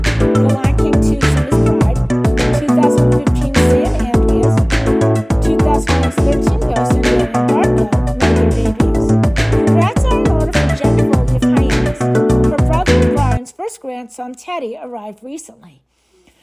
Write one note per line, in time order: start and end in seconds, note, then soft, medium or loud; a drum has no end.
0.06 0.25 A1 loud
0.06 0.20 D5 medium
0.06 snare medium
0.06 clap loud
0.06 closed hi-hat medium
0.06 shaker medium
0.20 0.34 G3 medium
0.20 0.47 A3 medium
0.20 0.47 D4 medium
0.20 0.47 E4 medium
0.20 0.47 G4 medium
0.20 0.47 B4 loud
0.20 closed hi-hat medium
0.20 shaker soft
0.35 0.54 A2 loud
0.35 0.49 A4 medium
0.35 closed hi-hat medium
0.35 shaker soft
0.50 0.64 D5 medium
0.50 closed hi-hat medium
0.50 shaker medium
0.64 0.83 A1 loud
0.64 0.78 G3 medium
0.64 kick medium
0.64 closed hi-hat medium
0.64 shaker medium
0.79 1.12 A3 medium
0.79 1.12 D4 medium
0.79 1.12 E4 medium
0.79 1.12 G4 medium
0.79 0.93 A4 medium
0.79 1.12 A4 loud
0.79 closed hi-hat medium
0.79 shaker soft
0.93 1.12 A2 loud
0.93 1.07 D5 medium
0.93 kick loud
0.93 closed hi-hat medium
0.93 shaker soft
1.08 closed hi-hat soft
1.08 shaker medium
1.23 1.42 D2 loud
1.23 1.36 A4 medium
1.23 snare loud
1.23 clap loud
1.23 closed hi-hat medium
1.23 shaker medium
1.37 1.51 D5 medium
1.37 closed hi-hat medium
1.37 shaker medium
1.52 1.71 A#1 medium
1.52 1.66 G3 medium
1.52 1.81 A3 medium
1.52 1.81 D4 medium
1.52 1.81 E4 medium
1.52 1.81 G4 medium
1.52 1.81 A4 medium
1.52 open hi-hat medium
1.52 shaker medium
1.66 1.80 A4 medium
1.66 closed hi-hat medium
1.66 shaker soft
1.81 1.90 B1 loud
1.81 1.95 A3 medium
1.81 kick loud
1.81 closed hi-hat medium
1.81 shaker medium
1.96 2.05 B1 medium
1.96 closed hi-hat medium
1.96 shaker medium
2.10 2.29 B2 loud
2.10 2.24 D5 medium
2.10 closed hi-hat medium
2.24 2.51 A3 medium
2.24 2.38 A3 medium
2.24 2.51 B3 medium
2.24 2.51 D4 medium
2.24 2.51 F#4 medium
2.24 2.51 A4 medium
2.24 kick loud
2.24 closed hi-hat medium
2.24 shaker medium
2.39 2.58 B1 loud
2.39 2.53 B4 medium
2.39 snare medium
2.39 clap loud
2.39 closed hi-hat medium
2.39 shaker medium
2.53 2.67 D5 medium
2.53 closed hi-hat medium
2.53 shaker medium
2.68 2.87 B2 loud
2.68 2.82 A3 medium
2.68 closed hi-hat medium
2.68 shaker medium
2.83 3.16 A3 medium
2.83 3.16 B3 medium
2.83 3.16 D4 medium
2.83 3.16 F#4 medium
2.83 2.97 B4 medium
2.83 3.16 B4 loud
2.83 closed hi-hat medium
2.83 shaker medium
2.97 3.16 B1 loud
2.97 3.11 D5 medium
2.97 closed hi-hat medium
2.97 shaker medium
3.12 3.26 A3 medium
3.12 closed hi-hat medium
3.12 shaker soft
3.26 3.45 B2 medium
3.26 kick loud
3.26 closed hi-hat medium
3.26 shaker soft
3.41 3.55 D5 medium
3.41 closed hi-hat soft
3.41 shaker medium
3.55 3.75 E2 loud
3.55 3.82 A3 medium
3.55 3.69 A3 medium
3.55 3.82 B3 medium
3.55 3.82 D4 medium
3.55 3.82 F#4 medium
3.55 3.82 B4 loud
3.55 snare loud
3.55 clap loud
3.55 closed hi-hat medium
3.55 shaker medium
3.70 3.84 B4 medium
3.70 closed hi-hat medium
3.70 shaker medium
3.85 4.04 G#1 medium
3.85 open hi-hat medium
3.85 shaker medium
3.99 4.13 A3 medium
3.99 closed hi-hat medium
3.99 shaker soft
4.14 4.23 A1 loud
4.14 4.47 A3 loud
4.14 4.47 C#4 medium
4.14 4.47 E4 medium
4.14 4.47 F#4 medium
4.14 4.47 A4 loud
4.14 4.28 C#5 medium
4.14 kick loud
4.14 closed hi-hat medium
4.14 shaker medium
4.28 4.38 A1 loud
4.28 4.42 E5 medium
4.28 closed hi-hat medium
4.28 shaker medium
4.43 4.62 A2 loud
4.43 closed hi-hat medium
4.57 4.71 C#5 medium
4.57 kick loud
4.57 closed hi-hat medium
4.57 shaker medium
4.72 4.91 A1 loud
4.72 4.86 E5 medium
4.72 snare medium
4.72 clap loud
4.72 closed hi-hat medium
4.72 shaker medium
4.86 5.13 A3 medium
4.86 5.00 A3 loud
4.86 5.13 C#4 medium
4.86 5.13 E4 medium
4.86 5.13 F#4 medium
4.86 5.13 A4 loud
4.86 closed hi-hat medium
4.86 shaker medium
5.01 5.20 A2 loud
5.01 5.15 C#5 medium
5.01 closed hi-hat medium
5.01 shaker medium
5.16 5.30 E5 medium
5.16 closed hi-hat medium
5.16 shaker medium
5.30 5.49 A1 loud
5.30 5.44 A3 medium
5.30 kick medium
5.30 closed hi-hat medium
5.30 shaker medium
5.45 5.78 A3 medium
5.45 5.78 C#4 medium
5.45 5.78 E4 medium
5.45 5.78 F#4 medium
5.45 5.78 A4 loud
5.45 5.59 C#5 medium
5.45 closed hi-hat medium
5.45 shaker soft
5.59 5.78 A2 loud
5.59 5.73 E5 medium
5.59 kick loud
5.59 closed hi-hat medium
5.59 shaker soft
5.74 closed hi-hat soft
5.74 shaker medium
5.89 6.08 E2 loud
5.89 6.02 C#5 medium
5.89 snare loud
5.89 clap loud
5.89 closed hi-hat medium
5.89 shaker medium
6.03 6.17 E5 loud
6.03 closed hi-hat medium
6.03 shaker medium
6.18 6.37 A#1 medium
6.18 6.47 A3 medium
6.18 6.32 A3 medium
6.18 6.47 C#4 medium
6.18 6.47 E4 medium
6.18 6.47 F#4 medium
6.18 6.47 A4 medium
6.18 kick medium
6.18 open hi-hat medium
6.18 shaker medium
6.32 6.46 C#5 medium
6.32 closed hi-hat medium
6.32 shaker soft
6.47 6.56 B1 loud
6.47 6.61 A3 medium
6.47 kick loud
6.47 closed hi-hat medium
6.47 shaker medium
6.62 6.71 B1 loud
6.62 closed hi-hat medium
6.62 shaker soft
6.76 6.95 B2 medium
6.76 6.90 D5 medium
6.76 closed hi-hat medium
6.90 7.17 A3 medium
6.90 7.04 A3 medium
6.90 7.17 B3 medium
6.90 7.17 D4 medium
6.90 7.17 F#4 medium
6.90 7.17 A4 loud
6.90 kick medium
6.90 closed hi-hat medium
6.90 shaker medium
7.05 7.24 B1 loud
7.05 7.19 B4 medium
7.05 snare medium
7.05 clap loud
7.05 closed hi-hat medium
7.05 shaker medium
7.20 7.33 D5 medium
7.20 closed hi-hat medium
7.20 shaker medium
7.34 7.53 B2 loud
7.34 7.48 A3 medium
7.34 closed hi-hat medium
7.34 shaker medium
7.49 7.82 A3 medium
7.49 7.82 B3 medium
7.49 7.82 D4 medium
7.49 7.82 F#4 medium
7.49 7.82 A4 loud
7.49 7.62 B4 medium
7.49 closed hi-hat medium
7.49 shaker medium
7.63 7.82 B1 loud
7.63 7.77 D5 medium
7.63 closed hi-hat medium
7.63 shaker medium
7.78 7.92 A3 medium
7.78 closed hi-hat medium
7.78 shaker soft
7.92 8.11 B2 medium
7.92 kick loud
7.92 closed hi-hat medium
7.92 shaker soft
8.07 8.21 D5 medium
8.07 closed hi-hat soft
8.07 shaker medium
8.22 8.52 E2 loud
8.22 8.48 A3 medium
8.22 8.35 A3 medium
8.22 8.48 B3 medium
8.22 8.48 D4 medium
8.22 8.48 F#4 medium
8.22 8.48 A4 loud
8.22 snare loud
8.22 clap loud
8.22 closed hi-hat medium
8.22 shaker medium
8.36 8.50 B4 medium
8.36 closed hi-hat medium
8.36 shaker medium
8.51 8.70 G#1 medium
8.51 open hi-hat medium
8.51 shaker medium
8.65 8.79 A3 medium
8.65 closed hi-hat medium
8.65 shaker soft
8.80 8.89 A1 loud
8.80 9.13 A3 loud
8.80 9.13 D4 medium
8.80 9.13 E4 medium
8.80 9.13 G4 medium
8.80 9.13 A4 loud
8.80 8.94 D5 medium
8.80 kick loud
8.80 closed hi-hat medium
8.80 shaker medium
8.94 9.04 A1 loud
8.94 9.08 E5 medium
8.94 closed hi-hat medium
8.94 shaker medium
9.09 9.28 A2 loud
9.09 closed hi-hat medium
9.24 9.37 D5 medium
9.24 kick loud
9.24 closed hi-hat medium
9.24 shaker medium
9.38 9.57 A1 loud
9.38 9.52 E5 medium
9.38 snare medium
9.38 clap loud
9.38 closed hi-hat medium
9.38 shaker medium
9.52 9.79 A3 medium
9.52 9.66 A3 medium
9.52 9.79 D4 medium
9.52 9.79 E4 medium
9.52 9.79 G4 medium
9.52 9.79 A4 loud
9.52 closed hi-hat medium
9.52 shaker medium
9.67 9.86 A2 medium
9.67 9.81 D5 medium
9.67 closed hi-hat medium
9.67 shaker medium
9.82 9.96 E5 medium
9.82 closed hi-hat medium
9.82 shaker medium
9.96 10.15 A1 loud
9.96 10.10 A3 medium
9.96 kick medium
9.96 closed hi-hat medium
9.96 shaker medium
10.11 10.44 A3 loud
10.11 10.44 D4 medium
10.11 10.44 E4 medium
10.11 10.44 G4 medium
10.11 10.44 A4 loud
10.11 10.25 D5 medium
10.11 closed hi-hat medium
10.11 shaker soft
10.25 10.44 A2 loud
10.25 10.39 E5 medium
10.25 kick loud
10.25 closed hi-hat medium
10.25 shaker soft
10.40 closed hi-hat soft
10.40 shaker medium
10.55 10.74 D2 loud
10.55 10.68 D5 medium
10.55 snare loud
10.55 clap loud
10.55 closed hi-hat medium
10.55 shaker medium
10.69 10.83 E5 medium
10.69 closed hi-hat medium
10.69 shaker medium
10.84 11.03 A#1 medium
10.84 11.13 A3 medium
10.84 10.98 A3 medium
10.84 11.13 D4 medium
10.84 11.13 E4 medium
10.84 11.13 G4 medium
10.84 11.13 A4 medium
10.84 open hi-hat medium
10.84 shaker medium
10.98 11.12 D5 medium
10.98 closed hi-hat medium
10.98 shaker soft
11.13 11.22 B1 loud
11.13 11.27 A3 medium
11.13 kick loud
11.13 closed hi-hat medium
11.13 shaker medium
11.28 11.37 B1 loud
11.28 closed hi-hat medium
11.28 shaker soft
11.42 11.61 B2 loud
11.42 11.56 D5 medium
11.42 closed hi-hat medium
11.56 11.83 A3 medium
11.56 11.70 A3 loud
11.56 11.83 B3 medium
11.56 11.83 D4 medium
11.56 11.83 F#4 medium
11.56 11.83 A4 medium
11.56 kick loud
11.56 closed hi-hat medium
11.56 shaker medium
11.71 11.90 B1 loud
11.71 11.85 B4 medium
11.71 snare medium
11.71 clap loud
11.71 closed hi-hat medium
11.71 shaker medium
11.86 11.99 D5 medium
11.86 closed hi-hat medium
11.86 shaker medium
12.00 12.19 B2 loud
12.00 12.14 A3 medium
12.00 closed hi-hat medium
12.00 shaker medium
12.15 12.48 A3 medium
12.15 12.48 B3 medium
12.15 12.48 D4 medium
12.15 12.48 F#4 medium
12.15 12.48 A4 loud
12.15 12.29 B4 medium
12.15 closed hi-hat medium
12.15 shaker medium
12.29 12.48 B1 loud
12.29 12.43 D5 medium
12.29 closed hi-hat medium
12.29 shaker medium
12.44 12.58 A3 medium
12.44 closed hi-hat medium
12.44 shaker soft
12.58 12.77 B2 loud
12.58 kick loud
12.58 closed hi-hat medium
12.58 shaker soft
12.73 12.87 D5 medium
12.73 closed hi-hat soft
12.73 shaker medium
12.87 13.07 E2 loud
12.87 13.14 A3 medium
12.87 13.01 A3 medium
12.87 13.14 B3 medium
12.87 13.14 D4 medium
12.87 13.14 F#4 medium
12.87 13.14 B4 loud
12.87 snare loud
12.87 clap loud
12.87 closed hi-hat medium
12.87 shaker medium
13.02 13.16 B4 medium
13.02 closed hi-hat medium
13.02 shaker medium
13.17 13.36 G#1 medium
13.17 open hi-hat medium
13.17 shaker medium
13.31 13.38 A3 medium
13.31 closed hi-hat medium
13.31 shaker soft